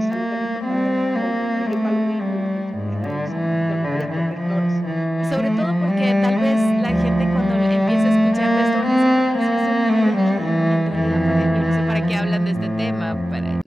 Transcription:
0.00 0.12 A3 medium
0.12 0.65 A#3 medium
0.64 1.13 G3 medium
0.64 1.15 C4 medium
1.15 1.68 A#3 medium
1.67 2.21 A3 medium
2.21 2.77 G3 medium
2.76 3.04 G#2 medium
3.05 3.32 D3 medium
3.31 3.83 E3 medium
3.84 4.10 D3 medium
4.11 4.36 E3 medium
4.36 4.85 F3 medium
4.86 5.35 E3 medium
5.36 5.62 A3 medium
5.62 5.87 F3 medium
5.88 6.38 G3 medium
6.38 6.87 A3 medium
6.87 7.33 D2 medium
6.87 7.35 F3 medium
7.38 7.86 G3 medium
7.87 8.36 A3 loud
8.36 8.86 A#3 medium
8.86 9.36 C4 loud
9.38 9.88 A#3 medium
9.89 10.15 A3 medium
10.16 10.42 G3 medium
10.42 10.93 E3 medium
10.94 11.98 F2 medium
10.94 12.00 E3 medium
12.02 12.57 F3 medium
12.57 13.11 A2 medium
13.12 13.62 F2 medium

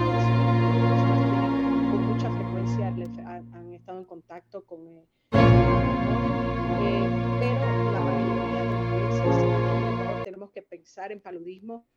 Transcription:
0.00 2.69 F4 medium
0.11 2.69 A#1 medium
0.11 2.69 A#2 medium
0.11 2.69 C#4 medium
0.11 2.70 A#4 medium
5.33 10.25 A#1 medium
5.33 6.28 A#2 medium
5.33 10.25 A#2 medium
5.33 5.64 F3 medium
5.33 10.25 A#3 medium
5.33 5.64 C#4 medium
5.33 10.25 F4 medium
5.33 10.25 C#5 medium
5.33 impact medium
5.67 9.58 C4 soft
5.67 9.57 C6 soft
6.65 6.87 C#3 soft
6.65 6.88 F3 medium
7.62 10.25 A#4 soft
7.96 8.18 C#3 medium
7.96 8.18 F3 medium
9.25 9.48 C#3 medium
9.25 9.48 F3 medium

